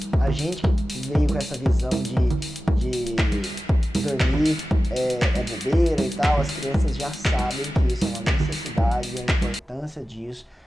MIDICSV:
0, 0, Header, 1, 2, 480
1, 0, Start_track
1, 0, Tempo, 508475
1, 607, Time_signature, 4, 2, 24, 8
1, 9054, End_track
2, 0, Start_track
2, 0, Title_t, "Drums"
2, 15, Note_on_c, 9, 42, 63
2, 109, Note_off_c, 9, 42, 0
2, 126, Note_on_c, 9, 36, 113
2, 221, Note_off_c, 9, 36, 0
2, 256, Note_on_c, 9, 64, 78
2, 350, Note_off_c, 9, 64, 0
2, 366, Note_on_c, 9, 46, 107
2, 461, Note_off_c, 9, 46, 0
2, 495, Note_on_c, 9, 42, 64
2, 589, Note_off_c, 9, 42, 0
2, 602, Note_on_c, 9, 63, 98
2, 607, Note_on_c, 9, 36, 116
2, 696, Note_off_c, 9, 63, 0
2, 701, Note_off_c, 9, 36, 0
2, 735, Note_on_c, 9, 42, 33
2, 829, Note_off_c, 9, 42, 0
2, 846, Note_on_c, 9, 46, 104
2, 941, Note_off_c, 9, 46, 0
2, 974, Note_on_c, 9, 42, 61
2, 1069, Note_off_c, 9, 42, 0
2, 1087, Note_on_c, 9, 36, 105
2, 1181, Note_off_c, 9, 36, 0
2, 1215, Note_on_c, 9, 42, 48
2, 1220, Note_on_c, 9, 63, 60
2, 1309, Note_off_c, 9, 42, 0
2, 1314, Note_off_c, 9, 63, 0
2, 1327, Note_on_c, 9, 46, 107
2, 1421, Note_off_c, 9, 46, 0
2, 1455, Note_on_c, 9, 42, 60
2, 1550, Note_off_c, 9, 42, 0
2, 1567, Note_on_c, 9, 36, 122
2, 1661, Note_off_c, 9, 36, 0
2, 1695, Note_on_c, 9, 42, 47
2, 1789, Note_off_c, 9, 42, 0
2, 1807, Note_on_c, 9, 46, 106
2, 1811, Note_on_c, 9, 63, 86
2, 1901, Note_off_c, 9, 46, 0
2, 1906, Note_off_c, 9, 63, 0
2, 1935, Note_on_c, 9, 42, 62
2, 2030, Note_off_c, 9, 42, 0
2, 2047, Note_on_c, 9, 36, 108
2, 2141, Note_off_c, 9, 36, 0
2, 2175, Note_on_c, 9, 42, 35
2, 2177, Note_on_c, 9, 64, 72
2, 2270, Note_off_c, 9, 42, 0
2, 2271, Note_off_c, 9, 64, 0
2, 2286, Note_on_c, 9, 46, 103
2, 2381, Note_off_c, 9, 46, 0
2, 2415, Note_on_c, 9, 42, 61
2, 2509, Note_off_c, 9, 42, 0
2, 2527, Note_on_c, 9, 36, 113
2, 2527, Note_on_c, 9, 63, 87
2, 2621, Note_off_c, 9, 36, 0
2, 2621, Note_off_c, 9, 63, 0
2, 2655, Note_on_c, 9, 42, 33
2, 2749, Note_off_c, 9, 42, 0
2, 2766, Note_on_c, 9, 46, 103
2, 2860, Note_off_c, 9, 46, 0
2, 2894, Note_on_c, 9, 42, 61
2, 2989, Note_off_c, 9, 42, 0
2, 3007, Note_on_c, 9, 36, 102
2, 3008, Note_on_c, 9, 39, 107
2, 3101, Note_off_c, 9, 36, 0
2, 3102, Note_off_c, 9, 39, 0
2, 3134, Note_on_c, 9, 42, 48
2, 3134, Note_on_c, 9, 63, 62
2, 3229, Note_off_c, 9, 42, 0
2, 3229, Note_off_c, 9, 63, 0
2, 3245, Note_on_c, 9, 46, 103
2, 3340, Note_off_c, 9, 46, 0
2, 3374, Note_on_c, 9, 42, 62
2, 3468, Note_off_c, 9, 42, 0
2, 3487, Note_on_c, 9, 36, 117
2, 3581, Note_off_c, 9, 36, 0
2, 3614, Note_on_c, 9, 42, 49
2, 3708, Note_off_c, 9, 42, 0
2, 3725, Note_on_c, 9, 46, 101
2, 3729, Note_on_c, 9, 63, 84
2, 3820, Note_off_c, 9, 46, 0
2, 3824, Note_off_c, 9, 63, 0
2, 3854, Note_on_c, 9, 42, 64
2, 3948, Note_off_c, 9, 42, 0
2, 3967, Note_on_c, 9, 36, 108
2, 3967, Note_on_c, 9, 39, 111
2, 4061, Note_off_c, 9, 36, 0
2, 4062, Note_off_c, 9, 39, 0
2, 4092, Note_on_c, 9, 64, 76
2, 4187, Note_off_c, 9, 64, 0
2, 4206, Note_on_c, 9, 46, 103
2, 4300, Note_off_c, 9, 46, 0
2, 4335, Note_on_c, 9, 42, 63
2, 4429, Note_off_c, 9, 42, 0
2, 4447, Note_on_c, 9, 36, 107
2, 4455, Note_on_c, 9, 63, 92
2, 4541, Note_off_c, 9, 36, 0
2, 4549, Note_off_c, 9, 63, 0
2, 4575, Note_on_c, 9, 42, 36
2, 4669, Note_off_c, 9, 42, 0
2, 4686, Note_on_c, 9, 46, 100
2, 4780, Note_off_c, 9, 46, 0
2, 4815, Note_on_c, 9, 42, 63
2, 4909, Note_off_c, 9, 42, 0
2, 4927, Note_on_c, 9, 36, 100
2, 4928, Note_on_c, 9, 39, 111
2, 5021, Note_off_c, 9, 36, 0
2, 5022, Note_off_c, 9, 39, 0
2, 5053, Note_on_c, 9, 63, 58
2, 5055, Note_on_c, 9, 42, 51
2, 5148, Note_off_c, 9, 63, 0
2, 5149, Note_off_c, 9, 42, 0
2, 5166, Note_on_c, 9, 46, 101
2, 5260, Note_off_c, 9, 46, 0
2, 5294, Note_on_c, 9, 42, 65
2, 5389, Note_off_c, 9, 42, 0
2, 5406, Note_on_c, 9, 36, 117
2, 5501, Note_off_c, 9, 36, 0
2, 5534, Note_on_c, 9, 42, 50
2, 5629, Note_off_c, 9, 42, 0
2, 5646, Note_on_c, 9, 46, 99
2, 5648, Note_on_c, 9, 63, 91
2, 5740, Note_off_c, 9, 46, 0
2, 5742, Note_off_c, 9, 63, 0
2, 5774, Note_on_c, 9, 42, 65
2, 5869, Note_off_c, 9, 42, 0
2, 5886, Note_on_c, 9, 36, 103
2, 5888, Note_on_c, 9, 39, 112
2, 5981, Note_off_c, 9, 36, 0
2, 5983, Note_off_c, 9, 39, 0
2, 6021, Note_on_c, 9, 64, 72
2, 6115, Note_off_c, 9, 64, 0
2, 6126, Note_on_c, 9, 46, 99
2, 6221, Note_off_c, 9, 46, 0
2, 6255, Note_on_c, 9, 42, 63
2, 6349, Note_off_c, 9, 42, 0
2, 6366, Note_on_c, 9, 36, 111
2, 6369, Note_on_c, 9, 63, 94
2, 6461, Note_off_c, 9, 36, 0
2, 6464, Note_off_c, 9, 63, 0
2, 6495, Note_on_c, 9, 42, 37
2, 6590, Note_off_c, 9, 42, 0
2, 6607, Note_on_c, 9, 46, 100
2, 6701, Note_off_c, 9, 46, 0
2, 6735, Note_on_c, 9, 42, 64
2, 6829, Note_off_c, 9, 42, 0
2, 6846, Note_on_c, 9, 36, 100
2, 6848, Note_on_c, 9, 39, 117
2, 6941, Note_off_c, 9, 36, 0
2, 6943, Note_off_c, 9, 39, 0
2, 6972, Note_on_c, 9, 63, 63
2, 6974, Note_on_c, 9, 42, 52
2, 7066, Note_off_c, 9, 63, 0
2, 7069, Note_off_c, 9, 42, 0
2, 7086, Note_on_c, 9, 46, 100
2, 7181, Note_off_c, 9, 46, 0
2, 7215, Note_on_c, 9, 42, 69
2, 7309, Note_off_c, 9, 42, 0
2, 7326, Note_on_c, 9, 36, 113
2, 7421, Note_off_c, 9, 36, 0
2, 7454, Note_on_c, 9, 42, 50
2, 7549, Note_off_c, 9, 42, 0
2, 7566, Note_on_c, 9, 46, 97
2, 7569, Note_on_c, 9, 63, 83
2, 7660, Note_off_c, 9, 46, 0
2, 7664, Note_off_c, 9, 63, 0
2, 7695, Note_on_c, 9, 42, 68
2, 7789, Note_off_c, 9, 42, 0
2, 7806, Note_on_c, 9, 36, 100
2, 7808, Note_on_c, 9, 39, 112
2, 7901, Note_off_c, 9, 36, 0
2, 7903, Note_off_c, 9, 39, 0
2, 7929, Note_on_c, 9, 64, 76
2, 8024, Note_off_c, 9, 64, 0
2, 8047, Note_on_c, 9, 46, 98
2, 8141, Note_off_c, 9, 46, 0
2, 8175, Note_on_c, 9, 42, 68
2, 8269, Note_off_c, 9, 42, 0
2, 8285, Note_on_c, 9, 63, 87
2, 8287, Note_on_c, 9, 36, 108
2, 8379, Note_off_c, 9, 63, 0
2, 8381, Note_off_c, 9, 36, 0
2, 8415, Note_on_c, 9, 42, 38
2, 8509, Note_off_c, 9, 42, 0
2, 8526, Note_on_c, 9, 46, 99
2, 8620, Note_off_c, 9, 46, 0
2, 8654, Note_on_c, 9, 42, 65
2, 8748, Note_off_c, 9, 42, 0
2, 8767, Note_on_c, 9, 36, 102
2, 8768, Note_on_c, 9, 39, 121
2, 8861, Note_off_c, 9, 36, 0
2, 8862, Note_off_c, 9, 39, 0
2, 8888, Note_on_c, 9, 63, 57
2, 8894, Note_on_c, 9, 42, 54
2, 8983, Note_off_c, 9, 63, 0
2, 8989, Note_off_c, 9, 42, 0
2, 9005, Note_on_c, 9, 46, 103
2, 9054, Note_off_c, 9, 46, 0
2, 9054, End_track
0, 0, End_of_file